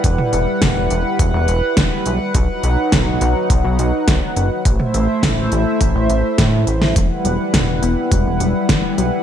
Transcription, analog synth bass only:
\new Staff \with { instrumentName = "Analog synth bass" } { \clef bass \time 4/4 \key e \minor \tempo 4 = 104 e,,16 r16 e,,16 r16 e,,8 e,,16 r16 e,,16 e,,16 e,,16 r16 e,,16 r16 b,,16 r16 | b,,16 r16 b,,16 r16 b,,8 b,,16 r16 b,,16 b,,16 b,,16 r16 b,,16 r16 fis,,16 r16 | a,,16 r16 a,,16 r16 a,,8 a,,16 r16 a,,16 a,,16 a,,16 r16 a,8 a,,8 | e,,16 r16 e,,16 r16 e,,8 e,,16 r16 e,,16 e,,16 e,,16 r16 e,,16 r16 b,,16 r16 | }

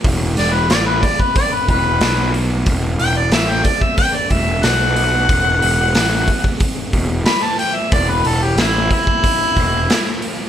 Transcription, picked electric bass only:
\new Staff \with { instrumentName = "Picked electric bass" } { \clef bass \time 4/4 \key e \minor \tempo 4 = 91 e,,8 e,,8 a,,8 r4 e,,8 b,,4 | e,,8 e,,8 a,,8 r4 e,,8 b,,4 | e,,8 e,,8 a,,8 r4 e,,8 r4 | e,,8 e,,8 a,,8 r4 e,,8 r4 | }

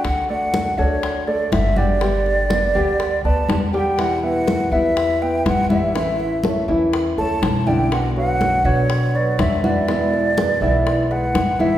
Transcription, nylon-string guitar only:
\new Staff \with { instrumentName = "Nylon-string guitar" } { \time 4/4 \key d \major \tempo 4 = 122 <d a d' fis'>4. <a d' fis'>4. <d a d' fis'>8 <a d' fis'>8 | <d g b g'>4. <g b g'>4. <d g b g'>8 <g b g'>8 | <b, e g b e'>4. <e g b e'>4. <e g b e'>8 <e g b e'>8 | <e a cis' e'>4. <a cis' e'>4. <e a cis' e'>8 <a cis' e'>8 |
<b, d b d' fis'>4. <d b d' fis'>4. <d b d' fis'>8 <d b d' fis'>8 | <b, e gis b e'>4. <e gis b e'>4. <e gis b e'>8 <e gis b e'>8 | }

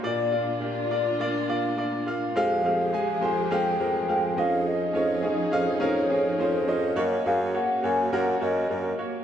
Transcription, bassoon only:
\new Staff \with { instrumentName = "Bassoon" } { \clef bass \time 4/4 \key des \lydian \tempo 4 = 104 r1 | f,8 f,8. r16 f,8 f,8 f,8 f,8 f,8~ | f,8 f,8. r16 f,8 f,8 f,8 f,8 f,8 | ges,8 ges,8. r16 ges,8 ges,8 ges,8 ges,8 r8 | }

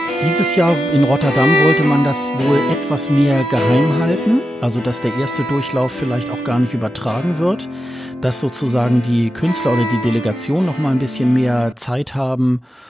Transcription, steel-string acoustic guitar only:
\new Staff \with { instrumentName = "Steel-string acoustic guitar" } { \time 4/4 \key a \minor \tempo 4 = 102 <f b d' f'>2 <f b d' f'>4 <f b d' f'>4 | <e, b, e gis b e'>8 <e gis b e'>4. <e, b, e gis b e'>4 <e gis b e'>4 | <a, e g c' e'>4 <e g c' e'>4 <e g c' e'>4 <e g c' e'>4 | <f, c f a c' f'>2 <f a c' f'>4 <f a c' f'>4 |
<f a d'>4 <f a d' f'>4 <f a d' f'>4 <f a d' f'>4 | }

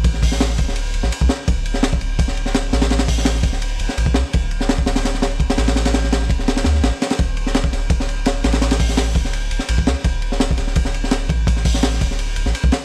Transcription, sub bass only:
\new Staff \with { instrumentName = "Sub bass" } { \clef bass \time 4/4 \key c \major \tempo 4 = 168 a,,4. d,,4 d,,16 a,,16 r16 c,16 r8 | d,,4. d,,2 a,,8~ | a,,4. d,,4 d,,16 r16 a,,8 c,16 r16 | d,,4. d,,2 a,,8~ |
a,,4. d,,4 d,8 a,,16 r8. | d,,4. d,,2 a,,8~ | a,,4. d,,4 d,,16 r16 a,,8 c,16 r16 | d,,4. d,,2 a,,8~ |
a,,4. d,,4 d,,16 a,,16 r16 c,16 r8 | }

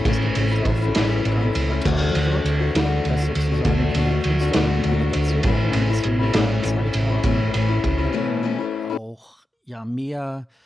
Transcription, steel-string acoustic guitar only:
\new Staff \with { instrumentName = "Steel-string acoustic guitar" } { \time 6/8 \key a \major \tempo 4. = 67 <a, e a cis' e'>8 <e a cis' e'>16 <a cis' e'>8 <a cis' e'>16 <a, e a cis' e'>8 <e a cis' e'>16 <a cis' e'>8 <a cis' e'>16 | <d a d' fis'>8 <d a d' fis'>16 <a d' fis'>8 <a d' fis'>16 <d a d' fis'>8 <d a d' fis'>16 <a d' fis'>8 <a d' fis'>16 | <d a d' fis'>8 <d a d' fis'>16 <a d' fis'>8 <a d' fis'>16 <d a d' fis'>8 <d a d' fis'>16 <a d' fis'>8 <a d' fis'>16 | <a, e a cis' e'>8 <e a cis' e'>16 <a cis' e'>8 <a cis' e'>16 <a, e a cis' e'>8 <e a cis' e'>16 <a cis' e'>8 <a cis' e'>16 |
<a, e a cis' e'>8 <e a cis' e'>16 <a cis' e'>8 <a cis' e'>16 <a, e a cis' e'>8 <e a cis' e'>16 <a cis' e'>8 <a cis' e'>16 | }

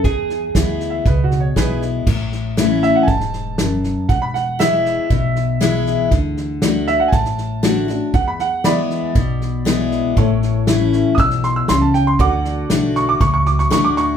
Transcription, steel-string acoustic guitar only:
\new Staff \with { instrumentName = "Steel-string acoustic guitar" } { \clef bass \time 4/4 \key a \major \tempo 4 = 118 << { r4 <e gis b e'>4 r4 <e gis b e'>4 | r4 <e a cis' e'>4 r2 | r4 <e gis b e'>4 r4 <e gis b e'>4 | r4 <d a d' fis'>4 r4 <d a d' fis'>8 <d' fis'>8 |
r4 <e gis b e'>4 r4 <e gis b e'>4 | r4 <e a cis' e'>4 r2 | r4 <d a d' fis'>4 r4 <d a d' fis'>4 | } \\ { e,2 b,2 | a,2 gis,4 fis,4 | e,2 b,2 | d2 a,2 |
e,2 b,2 | a,2 b,4 cis4 | d2 a,2 | } >> }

